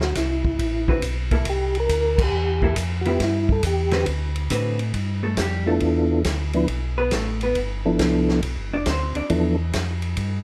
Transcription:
Already playing: tonewheel organ D2
0.01 tonewheel organ F#4, snare
0.15 tonewheel organ C2 E4, kick, snare, hi-hat pedal, ride
0.45 kick
0.59 tonewheel organ A1, kick, ride
0.88 hollow-body jazz guitar D3 C4 F#4 B4, kick
1.02 tonewheel organ B1, kick, hi-hat pedal, ride
1.31 hollow-body jazz guitar A#3 E4 A4, kick, ride
1.45 tonewheel organ C2, kick, ride
1.49 tonewheel organ G4
1.75 ride
1.80 tonewheel organ A#4
1.89 tonewheel organ D2, kick, hi-hat pedal, ride
2.18 kick, crash
2.24 tonewheel organ G4
2.32 tonewheel organ E2
2.62 hollow-body jazz guitar A#3 E4 A4, kick
2.76 tonewheel organ F2, kick, hi-hat pedal, ride
3.01 tonewheel organ F#4
3.05 hollow-body jazz guitar F3 B3 E4, tonewheel organ G4, ride
3.20 tonewheel organ G2, kick, snare, ride
3.24 tonewheel organ E4
3.49 tonewheel organ A4, kick
3.63 tonewheel organ E2 G4, kick, hi-hat pedal, ride
3.91 hollow-body jazz guitar D3 C4 F#4 B4, snare, ride
4.06 tonewheel organ D2, kick, ride
4.36 ride
4.50 tonewheel organ A2, hollow-body jazz guitar D3 C4 F#4 B4, kick, hi-hat pedal, ride
4.79 ride
4.94 tonewheel organ G2, kick, ride
5.23 hollow-body jazz guitar A3 A4
5.37 tonewheel organ F2, hollow-body jazz guitar G3 G4, kick, snare, hi-hat pedal, ride
5.66 hollow-body jazz guitar A3 A4, tonewheel organ B3 D4 E4 F4 A4
5.80 tonewheel organ E2, kick, ride
6.24 tonewheel organ D2, kick, snare, hi-hat pedal, ride
6.53 tonewheel organ F3 B3 D4 E4 B4, ride
6.68 tonewheel organ B1, kick, ride
6.98 hollow-body jazz guitar B3 B4
7.11 tonewheel organ A1, hollow-body jazz guitar A3 A4, kick, snare, hi-hat pedal, ride
7.41 hollow-body jazz guitar B3 B4, ride
7.55 tonewheel organ G1, kick, ride
7.85 tonewheel organ F3 B3 D4 E4 A4
7.99 tonewheel organ C2, kick, snare, hi-hat pedal, ride
8.29 snare
8.43 tonewheel organ B1, kick, ride
8.56 tonewheel organ G1
8.71 tonewheel organ F1, hollow-body jazz guitar D4 D5
8.86 tonewheel organ D2, hollow-body jazz guitar C4 C5, kick, snare, hi-hat pedal, ride
9.14 tonewheel organ D2, hollow-body jazz guitar D4 D5, ride
9.30 tonewheel organ E2 F3 B3 D4 E4 A4, kick, ride
9.73 tonewheel organ F2, kick, snare, hi-hat pedal, ride
10.02 ride
10.17 tonewheel organ G2, kick, ride

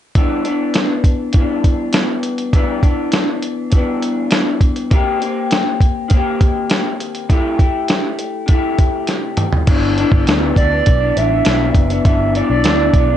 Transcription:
0.15 clean electric guitar G2 E3 B3 D4, kick, closed hi-hat
0.44 clean electric guitar E3 B3 D4, closed hi-hat
0.74 snare, closed hi-hat
1.04 kick, closed hi-hat
1.32 clean electric guitar G2 E3, kick, closed hi-hat
1.38 clean electric guitar B3 D4
1.64 kick, closed hi-hat
1.93 snare, closed hi-hat
2.23 closed hi-hat
2.38 closed hi-hat
2.53 clean electric guitar G2 E3 B3 D4, kick, closed hi-hat
2.83 clean electric guitar E3 B3 D4, kick, closed hi-hat
3.12 snare, closed hi-hat
3.43 closed hi-hat
3.70 clean electric guitar G2 E3, kick, closed hi-hat
3.76 clean electric guitar B3 D4
4.02 closed hi-hat
4.31 snare, closed hi-hat
4.61 kick, closed hi-hat
4.76 closed hi-hat
4.90 clean electric guitar D#3 A#3 C4 G4, kick, closed hi-hat
5.20 clean electric guitar C4 G4, closed hi-hat
5.24 clean electric guitar A#3
5.51 snare, closed hi-hat
5.81 kick, closed hi-hat
6.08 clean electric guitar D#3 A#3, kick, closed hi-hat
6.14 clean electric guitar C4 G4
6.41 kick, closed hi-hat
6.70 snare, closed hi-hat
7.00 closed hi-hat
7.15 closed hi-hat
7.29 clean electric guitar C3 A3 E4 G4, kick, closed hi-hat
7.58 clean electric guitar A3 E4 G4, kick, closed hi-hat
7.88 snare, closed hi-hat
8.19 closed hi-hat
8.46 clean electric guitar C3 A3, kick, closed hi-hat
8.52 clean electric guitar E4 G4
8.78 kick, closed hi-hat
9.07 snare, closed hi-hat
9.37 closed hi-hat, mid tom
9.53 floor tom
9.67 picked electric bass G1, clean electric guitar G2 E3 B3 D4, kick, closed hi-hat, crash
9.96 clean electric guitar G2 E3 B3 D4, closed hi-hat
10.12 picked electric bass G1, clean electric guitar B3 D4, kick
10.16 clean electric guitar E3
10.27 picked electric bass D2, clean electric guitar G2 E3 B3 D4, snare, closed hi-hat
10.56 picked electric bass D2, clean electric guitar G2 E3 B3, soft synth lead D5, kick, closed hi-hat
10.60 clean electric guitar D4
10.71 clean electric guitar E3 B3 D4
10.86 picked electric bass B1, kick, closed hi-hat
11.01 clean electric guitar E3 B3 D4
11.16 picked electric bass A1, clean electric guitar G2 E3 B3 D4, soft synth lead E5, closed hi-hat
11.30 clean electric guitar B3 D4
11.34 clean electric guitar E3
11.45 picked electric bass B1, clean electric guitar G2 E3 B3, snare, closed hi-hat
11.49 clean electric guitar D4
11.75 picked electric bass F#1, kick, closed hi-hat
11.90 clean electric guitar B3 D4, closed hi-hat
11.94 clean electric guitar E3
12.04 picked electric bass G1, clean electric guitar G2 E3 B3 D4, soft synth lead E5, kick, closed hi-hat
12.33 clean electric guitar G2 E3 B3, soft synth lead D5, closed hi-hat
12.37 clean electric guitar D4
12.50 picked electric bass B1, clean electric guitar E3 B3 D4
12.64 picked electric bass D2, clean electric guitar G2 E3 B3 D4, snare, closed hi-hat
12.93 picked electric bass B1, clean electric guitar G2 E3 B3, kick, closed hi-hat
12.98 clean electric guitar D4
13.10 clean electric guitar B3 D4

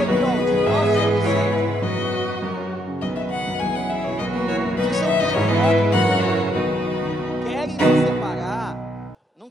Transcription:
Already playing: grand piano B1 F#2 A#3 E4, cello F#3, violin A#4
0.08 grand piano B1, cello D#3, viola F#4, violin B4
0.23 grand piano B3
0.38 grand piano D#4, viola G#4
0.52 grand piano F#2
0.66 grand piano G#2, cello E3, violin B4 E5
0.81 grand piano B3
0.96 grand piano E4, violin D#5
1.09 grand piano G#3
1.24 grand piano G#2, viola E4, violin C#5
1.38 grand piano B3
1.53 grand piano E4, violin B4
1.67 grand piano G#3
1.82 grand piano F#2, cello F#3, viola F#4, violin B4 D#5
1.98 grand piano B3
2.13 grand piano F#4
2.28 grand piano F#3
2.42 grand piano F#2, cello F#3, violin A#4
2.57 grand piano C#4
2.72 grand piano F#4
2.88 grand piano C#3
3.01 grand piano B1, cello D#3, violin B4 D#5
3.16 grand piano D#4, violin E5
3.30 grand piano F#4, violin F#5
3.47 grand piano F#2
3.60 grand piano B1, cello E3, viola E4, violin G#4 G#5
3.76 grand piano C#4, violin F#5
3.90 grand piano E4, violin E5
4.05 grand piano B2, violin C#5
4.19 grand piano B1, viola F#4, violin A#4 D#5
4.34 grand piano A#3, violin B4
4.48 grand piano E4, violin C#5
4.64 grand piano F#2
4.77 grand piano B1, cello D#3, viola D#4, violin B4
4.92 grand piano B3, violin C#5
5.05 grand piano D#4, violin E5
5.20 grand piano F#2, violin D#5
5.34 grand piano G#2, cello E3, viola E4, violin B4 C#5
5.49 grand piano B3, violin D#5
5.63 grand piano E4, violin E5
5.80 grand piano G#3
5.92 grand piano F#2, cello E3, viola F#4, violin A#4 F#5
6.09 grand piano C#4
6.22 grand piano E4, violin C#5
6.40 grand piano C#3
6.53 grand piano B1, cello D#3, viola D#4, violin F#4 B4
6.71 grand piano B3
6.87 grand piano D#4
7.02 grand piano F#2
7.19 grand piano B1
7.35 grand piano B3
7.50 grand piano D#4
7.66 grand piano F#2
7.79 grand piano B1 B2 B3 D#4 B4 D#5, cello D#3, viola B3, violin F#4 B4

